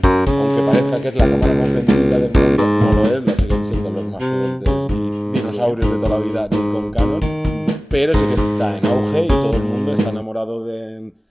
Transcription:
0.03 baritone saxophone F#2, kick, ride
0.27 baritone saxophone C#3, kick, ride
0.50 ride
0.73 snare, ride
0.96 snare, ride
1.19 baritone saxophone C#2, kick, ride
1.42 baritone saxophone C#2, kick, ride
1.65 ride
1.88 baritone saxophone C#2, snare, ride
2.11 ride
2.34 baritone saxophone C#2, kick, ride
2.58 baritone saxophone G#2, snare
2.81 mid tom
2.92 kick
3.03 snare
3.27 snare
3.39 kick
3.50 baritone saxophone G#2, kick, closed hi-hat
3.73 baritone saxophone G#2, kick, closed hi-hat
3.97 closed hi-hat
4.20 baritone saxophone C3, closed hi-hat
4.43 closed hi-hat
4.66 baritone saxophone C#3, kick, closed hi-hat
4.89 baritone saxophone G#2, kick, closed hi-hat
5.12 closed hi-hat
5.35 snare, closed hi-hat
5.59 closed hi-hat
5.82 baritone saxophone G#2, kick, closed hi-hat
6.05 baritone saxophone G#2, kick, closed hi-hat
6.29 closed hi-hat
6.52 baritone saxophone G#2, snare, closed hi-hat
6.75 closed hi-hat
6.98 baritone saxophone G#2, kick, closed hi-hat
7.21 baritone saxophone D#3, kick, snare, closed hi-hat
7.45 kick, closed hi-hat
7.68 snare, closed hi-hat
7.91 kick, closed hi-hat
8.14 baritone saxophone G#2, kick, crash
8.37 baritone saxophone G#2, kick, closed hi-hat
8.60 closed hi-hat
8.83 baritone saxophone G#2, snare, closed hi-hat
9.06 closed hi-hat
9.29 baritone saxophone C#3, kick, closed hi-hat
9.52 baritone saxophone G#2, kick, closed hi-hat
9.76 closed hi-hat
9.99 snare, closed hi-hat

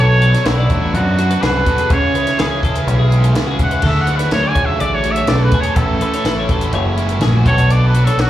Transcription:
Already playing: picked electric bass B1, overdriven electric guitar B2, clean electric guitar B2 D4 A4
0.00 overdriven electric guitar F#3 B3 D4 F#4, trumpet C#5
0.21 clean electric guitar F#3 B4, overdriven electric guitar B3 D4 F#4, closed hi-hat
0.34 clean electric guitar C#5, snare, closed hi-hat
0.45 picked electric bass B1, overdriven electric guitar F#3 B3 D4 F#4, clean electric guitar D4, trumpet E4, snare, closed hi-hat
0.58 clean electric guitar D5
0.70 picked electric bass A1, clean electric guitar D4 C#5, kick, closed hi-hat
0.83 clean electric guitar E5
0.94 clean electric guitar F#2 D5, picked electric bass F#2, trumpet F#4, closed hi-hat
1.17 overdriven electric guitar B3 D4 F#4, clean electric guitar F#4, closed hi-hat
1.30 clean electric guitar B4, closed hi-hat
1.42 picked electric bass C2, overdriven electric guitar B2 F#3 B3 D4 F#4, clean electric guitar D4 G#4, trumpet B4, snare, closed hi-hat
1.65 clean electric guitar B2 F#4 A4, overdriven electric guitar B3 D4 F#4, kick, closed hi-hat
1.78 clean electric guitar G#4, closed hi-hat
1.90 picked electric bass C#2, overdriven electric guitar C#3 E3 G#3 C#4 G#4, clean electric guitar C#3 G#4, trumpet C#5, kick, closed hi-hat
2.14 overdriven electric guitar G#3 C#4 G#4, clean electric guitar E4 B4, closed hi-hat
2.27 clean electric guitar C#5, snare, closed hi-hat
2.38 picked electric bass C#2, overdriven electric guitar E3 G#3 C#4 G#4, clean electric guitar E3 B4, trumpet G#4, snare, closed hi-hat
2.51 clean electric guitar C#5
2.63 clean electric guitar E4 A4, kick, closed hi-hat
2.75 clean electric guitar B4, closed hi-hat
2.87 picked electric bass B1, clean electric guitar E4 C#5, closed hi-hat
2.99 clean electric guitar G#4
3.10 clean electric guitar G#2, overdriven electric guitar G#3 C#4 G#4, closed hi-hat
3.23 clean electric guitar A4, closed hi-hat
3.34 picked electric bass C#2, overdriven electric guitar C#3 E3 G#3 C#4 G#4, clean electric guitar B3 G#4, snare, closed hi-hat
3.47 clean electric guitar F#4
3.58 overdriven electric guitar G#3 C#4 G#4, clean electric guitar E4 G#4, kick, closed hi-hat
3.63 trumpet F#5
3.71 clean electric guitar B4, closed hi-hat
3.82 picked electric bass D2, clean electric guitar D3 F#3 E4 G#4 A4, overdriven electric guitar D3 A3 D4, kick, crash
3.86 overdriven electric guitar F#4, trumpet E5
4.01 trumpet F#5
4.07 overdriven electric guitar D4 F#4, clean electric guitar E4 B4, closed hi-hat
4.11 overdriven electric guitar A3
4.17 trumpet B4, clean electric guitar C#5, snare, closed hi-hat
4.31 picked electric bass D2, overdriven electric guitar D3 A3 D4, clean electric guitar F#3, trumpet C#5, snare, closed hi-hat
4.35 overdriven electric guitar F#4
4.43 clean electric guitar D5
4.49 trumpet G#5
4.55 picked electric bass C#2, clean electric guitar G#4 C#5, kick, closed hi-hat
4.65 trumpet E5, clean electric guitar E5
4.80 picked electric bass A1, clean electric guitar E4 D5, trumpet D5, closed hi-hat
4.95 trumpet C#5
5.03 clean electric guitar A2 F#4, overdriven electric guitar A3 D4 F#4, closed hi-hat
5.11 trumpet E5
5.16 clean electric guitar C#5, closed hi-hat
5.27 picked electric bass B1, clean electric guitar C#3 A4, overdriven electric guitar D3 A3 D4, trumpet D5, snare, closed hi-hat
5.32 overdriven electric guitar F#4
5.43 trumpet B4
5.51 clean electric guitar B2 G#4, overdriven electric guitar D4 F#4, kick, closed hi-hat
5.57 overdriven electric guitar A3, trumpet C#5
5.63 clean electric guitar A4, closed hi-hat
5.76 picked electric bass A1, clean electric guitar A2 E3 C#4 E4, overdriven electric guitar A2 E3 A3 C#4, trumpet A4, kick, closed hi-hat
5.80 overdriven electric guitar E4, clean electric guitar F#4
6.01 overdriven electric guitar A3 C#4 E4, clean electric guitar C#4 B4, closed hi-hat
6.13 clean electric guitar E4 C#5, snare, closed hi-hat
6.25 picked electric bass A1, overdriven electric guitar E3 A3 C#4 E4, clean electric guitar E3 B4, snare, closed hi-hat
6.39 clean electric guitar C#5
6.49 clean electric guitar F#4 A4, kick, closed hi-hat
6.61 clean electric guitar B4, closed hi-hat
6.73 picked electric bass F#1, clean electric guitar E4 C#5, closed hi-hat
6.87 clean electric guitar G#4
6.97 clean electric guitar G#2, overdriven electric guitar A3 C#4 E4, closed hi-hat
7.09 clean electric guitar A4, closed hi-hat
7.20 picked electric bass A#1, clean electric guitar A2 G#4, overdriven electric guitar A2 E3 A3 C#4, snare, closed hi-hat
7.24 overdriven electric guitar E4
7.35 clean electric guitar F#4
7.45 picked electric bass B1, clean electric guitar B2 F#4 A4, overdriven electric guitar F#3 B3 D4 F#4, trumpet C#5, kick, closed hi-hat
7.49 overdriven electric guitar B2
7.58 clean electric guitar A4 C#5, closed hi-hat
7.70 overdriven electric guitar B2 F#3 B3 D4 F#4, clean electric guitar D4 A4, trumpet D5, closed hi-hat
7.88 trumpet B4
7.94 clean electric guitar F#3 B4, overdriven electric guitar D4 F#4, closed hi-hat
7.98 overdriven electric guitar B3
8.05 trumpet A4, clean electric guitar C#5, snare, closed hi-hat
8.18 picked electric bass B1, overdriven electric guitar F#3 B3 D4, clean electric guitar D4, trumpet F#4, snare, closed hi-hat
8.22 overdriven electric guitar F#4

